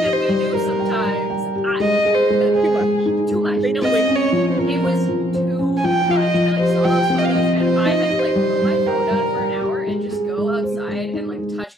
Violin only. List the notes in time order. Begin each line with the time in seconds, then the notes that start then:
Already playing: D#5
0.13 C5
0.54 A#4
1.81 D#5
2.15 C5
2.56 G#4
3.82 D#5
4.16 C#5
4.51 C5
4.59 A#4
5.77 G#5
5.84 G5
6.11 F5
6.16 D#5
6.59 C5
6.84 G5
7.18 D#5
7.25 F5
7.31 D#5
7.60 C5
7.85 D#5
8.20 C5
8.88 A#4